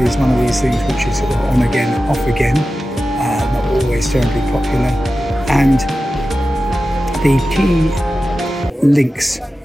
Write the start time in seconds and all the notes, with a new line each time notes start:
0.04 G1 G3 D4 F4 A#4 F5, kick, ride, shaker
0.08 A#4
0.47 G1, snare, ride, shaker
0.72 G1, snare, triangle, shaker
0.89 G3 G#5, snare, ride, shaker
1.14 shaker
1.29 G3 D4 F4, kick, ride, shaker
1.34 A#4
1.54 snare, shaker
1.72 D4 G5, ride, shaker
1.97 kick
2.13 F1 A#4 G5, ride, shaker
2.38 G1, shaker
2.55 snare, ride, shaker
2.80 ride
2.97 D4 G#5, kick, ride, shaker
3.21 shaker
3.37 G1 G3 D4 F4 D5, kick, ride, shaker
3.42 A#4
3.64 snare
3.80 G1, kick, ride, shaker
4.04 G1, snare, triangle, shaker
4.22 D4 G5, snare, ride, shaker
4.46 shaker
4.62 G3 D4 F4, ride, shaker
4.67 A#4
4.89 ride, shaker
5.05 G4 F5, kick, ride, shaker
5.30 kick
5.47 F1 D4 G5, ride, shaker
5.71 shaker
5.89 snare, ride, shaker
6.14 D1, snare
6.30 C2 A#4 G#5, ride, shaker
6.55 F1, shaker
6.71 F1 F3 G#3 C4 F4 G#4 C5, kick, ride, shaker
6.75 C5
7.14 F1 A#5, snare, ride, shaker
7.38 F1, snare, triangle, shaker
7.55 C5 G5, snare, ride, shaker
7.80 shaker
7.92 F3 A#5
7.97 F4 G#4 C5 G#5, kick, ride, shaker
8.22 snare, shaker
8.38 F4 F5, ride, shaker
8.63 kick